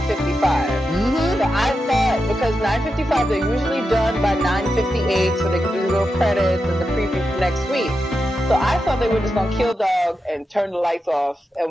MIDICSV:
0, 0, Header, 1, 6, 480
1, 0, Start_track
1, 0, Tempo, 495868
1, 1147, Time_signature, 4, 2, 24, 8
1, 9415, End_track
2, 0, Start_track
2, 0, Title_t, "Synth bell"
2, 0, Program_c, 0, 98
2, 3068, Note_on_c, 0, 86, 109
2, 3229, Note_off_c, 0, 86, 0
2, 3307, Note_on_c, 0, 90, 78
2, 3468, Note_off_c, 0, 90, 0
2, 3546, Note_on_c, 0, 90, 85
2, 3707, Note_off_c, 0, 90, 0
2, 3786, Note_on_c, 0, 88, 83
2, 3867, Note_off_c, 0, 88, 0
2, 4267, Note_on_c, 0, 86, 86
2, 4428, Note_off_c, 0, 86, 0
2, 4507, Note_on_c, 0, 83, 87
2, 4845, Note_off_c, 0, 83, 0
2, 4989, Note_on_c, 0, 83, 100
2, 5149, Note_off_c, 0, 83, 0
2, 5228, Note_on_c, 0, 88, 76
2, 5389, Note_off_c, 0, 88, 0
2, 5466, Note_on_c, 0, 88, 84
2, 5628, Note_off_c, 0, 88, 0
2, 5705, Note_on_c, 0, 86, 85
2, 5786, Note_off_c, 0, 86, 0
2, 6186, Note_on_c, 0, 88, 89
2, 6267, Note_off_c, 0, 88, 0
2, 9415, End_track
3, 0, Start_track
3, 0, Title_t, "Analog synth pad"
3, 0, Program_c, 1, 89
3, 0, Note_on_c, 1, 67, 84
3, 0, Note_on_c, 1, 76, 77
3, 0, Note_on_c, 1, 84, 89
3, 1128, Note_off_c, 1, 67, 0
3, 1128, Note_off_c, 1, 84, 0
3, 1147, Note_on_c, 1, 69, 83
3, 1147, Note_on_c, 1, 85, 91
3, 3029, Note_off_c, 1, 76, 0
3, 3048, Note_off_c, 1, 69, 0
3, 3048, Note_off_c, 1, 85, 0
3, 3064, Note_on_c, 1, 74, 74
3, 3064, Note_on_c, 1, 83, 92
3, 3065, Note_on_c, 1, 66, 82
3, 4966, Note_off_c, 1, 74, 0
3, 4988, Note_on_c, 1, 76, 73
3, 6867, Note_off_c, 1, 83, 0
3, 6868, Note_off_c, 1, 66, 0
3, 6903, Note_on_c, 1, 67, 86
3, 6904, Note_on_c, 1, 84, 94
3, 8789, Note_off_c, 1, 76, 0
3, 8806, Note_off_c, 1, 67, 0
3, 8806, Note_off_c, 1, 84, 0
3, 8830, Note_on_c, 1, 69, 84
3, 8830, Note_on_c, 1, 76, 73
3, 8830, Note_on_c, 1, 85, 90
3, 9415, Note_off_c, 1, 69, 0
3, 9415, Note_off_c, 1, 76, 0
3, 9415, Note_off_c, 1, 85, 0
3, 9415, End_track
4, 0, Start_track
4, 0, Title_t, "Analog polysynth"
4, 0, Program_c, 2, 90
4, 0, Note_on_c, 2, 60, 65
4, 0, Note_on_c, 2, 64, 64
4, 0, Note_on_c, 2, 67, 63
4, 0, Note_on_c, 2, 72, 76
4, 1108, Note_off_c, 2, 60, 0
4, 1108, Note_off_c, 2, 64, 0
4, 1109, Note_off_c, 2, 67, 0
4, 1109, Note_off_c, 2, 72, 0
4, 1147, Note_on_c, 2, 57, 66
4, 1147, Note_on_c, 2, 61, 62
4, 1147, Note_on_c, 2, 64, 63
4, 1147, Note_on_c, 2, 69, 74
4, 3029, Note_off_c, 2, 57, 0
4, 3029, Note_off_c, 2, 61, 0
4, 3029, Note_off_c, 2, 64, 0
4, 3029, Note_off_c, 2, 69, 0
4, 3066, Note_on_c, 2, 66, 74
4, 3067, Note_on_c, 2, 54, 69
4, 3067, Note_on_c, 2, 59, 63
4, 3067, Note_on_c, 2, 62, 64
4, 4948, Note_off_c, 2, 54, 0
4, 4948, Note_off_c, 2, 59, 0
4, 4948, Note_off_c, 2, 66, 0
4, 4949, Note_off_c, 2, 62, 0
4, 4988, Note_on_c, 2, 59, 62
4, 4988, Note_on_c, 2, 64, 63
4, 4989, Note_on_c, 2, 54, 68
4, 4989, Note_on_c, 2, 66, 77
4, 6869, Note_off_c, 2, 54, 0
4, 6869, Note_off_c, 2, 59, 0
4, 6869, Note_off_c, 2, 64, 0
4, 6870, Note_off_c, 2, 66, 0
4, 6906, Note_on_c, 2, 64, 63
4, 6906, Note_on_c, 2, 67, 78
4, 6907, Note_on_c, 2, 55, 67
4, 6907, Note_on_c, 2, 60, 63
4, 8788, Note_off_c, 2, 64, 0
4, 8788, Note_off_c, 2, 67, 0
4, 8789, Note_off_c, 2, 55, 0
4, 8789, Note_off_c, 2, 60, 0
4, 8828, Note_on_c, 2, 57, 68
4, 8828, Note_on_c, 2, 61, 61
4, 8828, Note_on_c, 2, 64, 60
4, 8828, Note_on_c, 2, 69, 74
4, 9415, Note_off_c, 2, 57, 0
4, 9415, Note_off_c, 2, 61, 0
4, 9415, Note_off_c, 2, 64, 0
4, 9415, Note_off_c, 2, 69, 0
4, 9415, End_track
5, 0, Start_track
5, 0, Title_t, "Grand piano"
5, 0, Program_c, 3, 0
5, 0, Note_on_c, 3, 64, 107
5, 175, Note_on_c, 3, 62, 111
5, 195, Note_off_c, 3, 64, 0
5, 654, Note_on_c, 3, 60, 100
5, 676, Note_off_c, 3, 62, 0
5, 1107, Note_off_c, 3, 60, 0
5, 1135, Note_on_c, 3, 61, 102
5, 1614, Note_on_c, 3, 59, 92
5, 1636, Note_off_c, 3, 61, 0
5, 1854, Note_on_c, 3, 57, 96
5, 1868, Note_off_c, 3, 59, 0
5, 2782, Note_off_c, 3, 57, 0
5, 2984, Note_on_c, 3, 64, 82
5, 3051, Note_on_c, 3, 62, 110
5, 3059, Note_off_c, 3, 64, 0
5, 3532, Note_on_c, 3, 64, 113
5, 3554, Note_off_c, 3, 62, 0
5, 3985, Note_off_c, 3, 64, 0
5, 4014, Note_on_c, 3, 62, 107
5, 4253, Note_on_c, 3, 61, 98
5, 4268, Note_off_c, 3, 62, 0
5, 4494, Note_on_c, 3, 59, 97
5, 4507, Note_off_c, 3, 61, 0
5, 4960, Note_off_c, 3, 59, 0
5, 4974, Note_on_c, 3, 59, 102
5, 5455, Note_on_c, 3, 57, 95
5, 5475, Note_off_c, 3, 59, 0
5, 5698, Note_on_c, 3, 59, 101
5, 5708, Note_off_c, 3, 57, 0
5, 6658, Note_on_c, 3, 62, 96
5, 6691, Note_off_c, 3, 59, 0
5, 6898, Note_on_c, 3, 60, 102
5, 6910, Note_off_c, 3, 62, 0
5, 7841, Note_off_c, 3, 60, 0
5, 7856, Note_on_c, 3, 60, 98
5, 8321, Note_off_c, 3, 60, 0
5, 8335, Note_on_c, 3, 60, 90
5, 8816, Note_on_c, 3, 56, 94
5, 8836, Note_off_c, 3, 60, 0
5, 9057, Note_on_c, 3, 57, 83
5, 9069, Note_off_c, 3, 56, 0
5, 9415, Note_off_c, 3, 57, 0
5, 9415, End_track
6, 0, Start_track
6, 0, Title_t, "FM bass"
6, 0, Program_c, 4, 39
6, 0, Note_on_c, 4, 36, 104
6, 115, Note_off_c, 4, 36, 0
6, 188, Note_on_c, 4, 36, 114
6, 356, Note_off_c, 4, 36, 0
6, 427, Note_on_c, 4, 36, 105
6, 595, Note_off_c, 4, 36, 0
6, 668, Note_on_c, 4, 36, 106
6, 835, Note_off_c, 4, 36, 0
6, 907, Note_on_c, 4, 31, 91
6, 1075, Note_off_c, 4, 31, 0
6, 1146, Note_on_c, 4, 33, 106
6, 1314, Note_off_c, 4, 33, 0
6, 1386, Note_on_c, 4, 33, 107
6, 1638, Note_off_c, 4, 33, 0
6, 1866, Note_on_c, 4, 33, 109
6, 2034, Note_off_c, 4, 33, 0
6, 2106, Note_on_c, 4, 33, 106
6, 2274, Note_off_c, 4, 33, 0
6, 2348, Note_on_c, 4, 33, 97
6, 2516, Note_off_c, 4, 33, 0
6, 2587, Note_on_c, 4, 33, 106
6, 2755, Note_off_c, 4, 33, 0
6, 2827, Note_on_c, 4, 33, 93
6, 2995, Note_off_c, 4, 33, 0
6, 3068, Note_on_c, 4, 35, 107
6, 3236, Note_off_c, 4, 35, 0
6, 3308, Note_on_c, 4, 35, 102
6, 3559, Note_off_c, 4, 35, 0
6, 3789, Note_on_c, 4, 35, 97
6, 3956, Note_off_c, 4, 35, 0
6, 4028, Note_on_c, 4, 35, 110
6, 4196, Note_off_c, 4, 35, 0
6, 4268, Note_on_c, 4, 35, 100
6, 4435, Note_off_c, 4, 35, 0
6, 4507, Note_on_c, 4, 35, 112
6, 4675, Note_off_c, 4, 35, 0
6, 4748, Note_on_c, 4, 38, 96
6, 4916, Note_off_c, 4, 38, 0
6, 4986, Note_on_c, 4, 40, 113
6, 5155, Note_off_c, 4, 40, 0
6, 5225, Note_on_c, 4, 40, 107
6, 5478, Note_off_c, 4, 40, 0
6, 5705, Note_on_c, 4, 40, 105
6, 5873, Note_off_c, 4, 40, 0
6, 5945, Note_on_c, 4, 40, 107
6, 6114, Note_off_c, 4, 40, 0
6, 6184, Note_on_c, 4, 40, 108
6, 6353, Note_off_c, 4, 40, 0
6, 6426, Note_on_c, 4, 40, 106
6, 6594, Note_off_c, 4, 40, 0
6, 6665, Note_on_c, 4, 33, 89
6, 6834, Note_off_c, 4, 33, 0
6, 6906, Note_on_c, 4, 36, 117
6, 7074, Note_off_c, 4, 36, 0
6, 7145, Note_on_c, 4, 36, 105
6, 7398, Note_off_c, 4, 36, 0
6, 7625, Note_on_c, 4, 36, 106
6, 7794, Note_off_c, 4, 36, 0
6, 7864, Note_on_c, 4, 36, 112
6, 8033, Note_off_c, 4, 36, 0
6, 8105, Note_on_c, 4, 36, 105
6, 8273, Note_off_c, 4, 36, 0
6, 8345, Note_on_c, 4, 36, 101
6, 8514, Note_off_c, 4, 36, 0
6, 8585, Note_on_c, 4, 31, 92
6, 8754, Note_off_c, 4, 31, 0
6, 8825, Note_on_c, 4, 33, 103
6, 8994, Note_off_c, 4, 33, 0
6, 9065, Note_on_c, 4, 33, 109
6, 9318, Note_off_c, 4, 33, 0
6, 9415, End_track
0, 0, End_of_file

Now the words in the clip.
fifty five. Mm-hmm. So I thought because nine fifty five, they're usually done by nine fifty eight, so they could do the little credits and the preview for next week. So I thought they were just gonna kill dog and turn the lights off, and